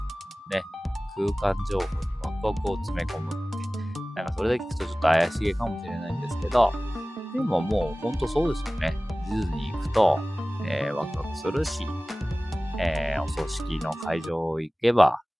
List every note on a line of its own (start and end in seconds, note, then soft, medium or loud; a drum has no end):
0.10 0.50 D6 medium
0.10 closed hi-hat medium
0.21 closed hi-hat medium
0.31 closed hi-hat medium
0.52 0.71 D#6 medium
0.52 closed hi-hat medium
0.74 0.92 G5 medium
0.85 1.06 D#1 loud
0.85 kick loud
0.95 1.13 A5 medium
0.95 closed hi-hat medium
1.17 1.35 A#5 medium
1.28 1.72 D#1 loud
1.28 kick medium
1.28 closed hi-hat medium
1.38 1.56 C6 medium
1.38 closed hi-hat medium
1.59 1.78 D6 medium
1.71 1.91 G1 loud
1.71 closed hi-hat medium
1.81 1.99 D#6 medium
1.81 clap loud
1.92 2.02 D#1 loud
1.92 kick medium
2.02 2.23 D#1 loud
2.02 kick loud
2.02 closed hi-hat medium
2.24 2.55 G1 loud
2.24 3.31 G3 medium
2.24 2.42 G5 medium
2.24 kick loud
2.24 closed hi-hat medium
2.45 3.52 A3 medium
2.45 2.63 A5 medium
2.57 2.80 F#1 loud
2.57 kick loud
2.67 3.51 A#3 medium
2.67 2.85 A#5 medium
2.67 closed hi-hat medium
2.78 2.88 A#2 loud
2.88 2.99 G1 loud
2.88 3.30 D4 medium
2.88 3.06 C6 medium
2.99 3.91 G2 loud
2.99 kick loud
2.99 closed hi-hat medium
3.09 3.95 G4 loud
3.09 3.28 D6 medium
3.09 clap loud
3.31 3.95 D4 medium
3.31 3.49 D#6 medium
3.31 closed hi-hat medium
3.52 3.95 A#3 medium
3.52 3.93 C6 medium
3.52 closed hi-hat medium
3.64 closed hi-hat medium
3.74 3.95 A3 medium
3.74 closed hi-hat medium
3.95 5.02 D3 medium
3.95 4.14 D6 medium
3.95 closed hi-hat medium
4.17 5.24 F#3 medium
4.17 4.35 G5 medium
4.28 4.49 D2 loud
4.28 kick loud
4.38 5.23 A3 medium
4.38 4.56 A5 medium
4.38 closed hi-hat medium
4.59 5.01 D4 medium
4.59 4.78 A#5 medium
4.71 5.04 D2 loud
4.71 kick loud
4.71 closed hi-hat medium
4.81 5.67 D5 loud
4.81 4.99 C6 medium
4.81 clap medium
4.81 closed hi-hat medium
5.02 5.13 F#2 loud
5.02 5.67 D4 medium
5.02 5.20 D6 medium
5.14 closed hi-hat soft
5.20 5.67 A3 medium
5.20 5.42 F#6 medium
5.20 clap loud
5.20 closed hi-hat medium
5.28 closed hi-hat medium
5.35 5.45 A2 loud
5.35 kick medium
5.45 5.67 G1 loud
5.45 5.67 F#3 medium
5.45 kick loud
5.45 open hi-hat medium
5.66 6.74 G3 loud
5.66 7.36 G4 medium
5.66 5.85 G5 medium
5.66 7.36 A5 medium
5.66 7.36 A#5 medium
5.88 6.95 A3 medium
5.88 6.06 A5 medium
6.09 6.30 D3 loud
6.09 6.94 A#3 medium
6.09 6.28 A#5 medium
6.31 6.42 D2 loud
6.31 6.72 D4 medium
6.31 6.49 C6 medium
6.42 6.93 G1 loud
6.42 kick loud
6.52 7.38 G4 loud
6.52 6.70 D6 medium
6.52 clap loud
6.74 7.38 D4 medium
6.74 6.92 D#6 medium
6.95 7.38 A#3 medium
6.95 7.36 D6 medium
7.17 7.38 A3 medium
7.38 8.45 D#3 medium
7.38 9.08 D#3 medium
7.38 9.08 D5 medium
7.38 9.08 G5 medium
7.38 7.56 D#6 medium
7.59 8.67 G3 medium
7.59 7.78 G5 medium
7.71 7.91 D#1 loud
7.71 kick loud
7.81 8.66 A#3 medium
7.81 7.99 A5 medium
8.02 8.44 D4 medium
8.02 8.21 A#5 medium
8.14 8.58 D#1 loud
8.14 kick loud
8.24 9.09 D#4 loud
8.24 8.42 C6 medium
8.45 9.10 D4 medium
8.45 8.63 D6 medium
8.57 8.77 G1 loud
8.67 9.10 A#3 medium
8.67 8.85 D#6 medium
8.67 clap loud
8.78 8.87 D#1 loud
8.78 kick medium
8.88 9.09 D#1 loud
8.88 9.08 G3 medium
8.88 kick loud
9.10 9.41 G1 loud
9.10 10.17 G3 medium
9.10 10.79 G4 medium
9.10 9.28 G5 medium
9.10 14.20 A5 medium
9.10 10.79 A#5 medium
9.10 kick loud
9.31 10.38 A3 medium
9.31 9.49 A5 medium
9.42 9.65 F#1 loud
9.42 kick loud
9.52 10.37 A#3 medium
9.52 9.71 A#5 medium
9.64 9.73 A#2 loud
9.74 9.85 G1 loud
9.74 10.15 D4 medium
9.74 9.92 C6 medium
9.85 10.77 G2 loud
9.85 kick loud
9.95 10.81 G4 loud
9.95 10.13 D6 loud
9.95 clap loud
10.17 10.81 D4 medium
10.17 10.35 D#6 medium
10.38 10.81 A#3 medium
10.38 10.78 C6 medium
10.60 10.81 A3 medium
10.81 11.88 D3 loud
10.81 12.51 F#4 medium
10.81 12.51 D5 medium
10.81 10.99 D6 medium
11.02 12.10 F#3 medium
11.02 11.21 G5 medium
11.14 11.34 D2 loud
11.14 kick loud
11.24 12.08 A3 medium
11.24 11.42 A5 medium
11.45 11.87 D4 medium
11.45 11.64 A#5 medium
11.57 11.90 D2 loud
11.57 kick medium
11.67 12.52 D5 loud
11.67 11.85 C6 medium
11.67 clap medium
11.88 11.99 F#2 loud
11.88 12.52 D4 medium
11.88 12.06 D6 medium
12.10 12.52 A3 medium
12.10 12.28 F#6 medium
12.10 clap loud
12.21 12.30 A2 loud
12.21 kick medium
12.31 12.52 D2 loud
12.31 12.52 F#3 medium
12.31 kick loud
12.52 12.84 G1 loud
12.52 13.60 G3 loud
12.52 14.22 G4 medium
12.52 12.70 G5 medium
12.52 14.22 A#5 medium
12.52 kick loud
12.52 closed hi-hat medium
12.73 13.81 A3 medium
12.73 12.92 A5 medium
12.85 13.15 G1 loud
12.85 kick loud
12.95 13.80 A#3 medium
12.95 13.14 A#5 medium
12.95 closed hi-hat medium
13.17 13.28 D2 loud
13.17 13.58 D4 medium
13.17 13.35 C6 medium
13.28 13.79 G1 loud
13.28 kick medium
13.28 closed hi-hat medium
13.38 14.24 G4 loud
13.38 13.56 D6 medium
13.38 clap loud
13.59 14.24 D4 medium
13.59 13.78 D#6 medium
13.59 closed hi-hat medium
13.81 14.24 A#3 medium
13.81 14.21 D6 medium
13.81 closed hi-hat medium
13.92 closed hi-hat medium
14.02 14.24 A3 medium
14.02 closed hi-hat medium
14.24 14.29 D#3 medium
14.24 14.29 D5 medium
14.24 14.29 G5 medium
14.24 14.29 D#6 medium
14.24 closed hi-hat medium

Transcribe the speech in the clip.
ね。空間情報にワクワクを詰め込むって。なんかそれだけ聞くとちょっと怪しげかもしれないんですけど、でももうほんとそうですよね。ディズニー行くと、えー、ワクワクするし、えー、お葬式の会場行けば、